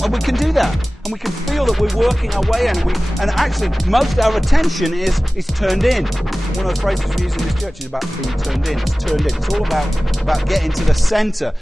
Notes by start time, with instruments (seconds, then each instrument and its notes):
Already playing: wobble bass A1
0.21 closed hi-hat
0.42 kick, closed hi-hat
0.63 wobble bass F#1, snare, closed hi-hat
0.74 kick
0.84 closed hi-hat
1.05 closed hi-hat
1.26 snare, clap, closed hi-hat
1.37 closed hi-hat
1.48 wobble bass A1, closed hi-hat
1.69 wobble bass G#1, closed hi-hat
1.79 kick
1.90 closed hi-hat
2.11 wobble bass F#1, kick, closed hi-hat
2.32 closed hi-hat
2.43 kick
2.53 wobble bass C#2, closed hi-hat
2.74 closed hi-hat
2.95 wobble bass A1, snare, clap, closed hi-hat
3.06 closed hi-hat
3.17 wobble bass A1, closed hi-hat
3.38 closed hi-hat
3.59 closed hi-hat
3.80 kick, closed hi-hat
4.01 wobble bass F#1, snare, closed hi-hat
4.12 kick
4.22 wobble bass F#1, closed hi-hat
4.43 wobble bass F#1, kick, closed hi-hat
4.64 snare, clap, closed hi-hat
4.75 closed hi-hat
4.86 closed hi-hat
5.07 wobble bass F#1, closed hi-hat
5.17 kick
5.28 closed hi-hat
5.49 wobble bass F#1, kick, closed hi-hat
5.70 closed hi-hat
5.81 kick
5.91 wobble bass F#1, closed hi-hat
6.12 closed hi-hat
6.33 wobble bass F#1, snare, clap, closed hi-hat
6.44 closed hi-hat
6.55 wobble bass F#1, closed hi-hat
6.76 closed hi-hat
6.97 closed hi-hat
7.18 kick, closed hi-hat
7.39 wobble bass F#1, snare, closed hi-hat
7.50 kick
7.60 closed hi-hat
7.81 closed hi-hat
8.02 snare, clap, closed hi-hat
8.13 closed hi-hat
8.23 wobble bass F#1, closed hi-hat
8.45 wobble bass G#1, closed hi-hat
8.55 kick
8.66 closed hi-hat
8.87 wobble bass F#1, kick, closed hi-hat
9.08 closed hi-hat
9.19 kick
9.29 wobble bass F#1, closed hi-hat
9.50 closed hi-hat
9.71 wobble bass F#1, snare, clap, closed hi-hat
9.82 closed hi-hat
9.93 wobble bass F#1, closed hi-hat
10.14 closed hi-hat
10.35 closed hi-hat
10.56 kick, closed hi-hat
10.77 wobble bass F#1, snare, closed hi-hat
10.88 kick
10.98 wobble bass F#1, closed hi-hat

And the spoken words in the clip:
and we can do that. And we can feel that we're working our way in and we, and actually most of our attention is, is turned in. And one of the phrases we use in this church is about being turned in. It's turned in. It's all about, about getting to the center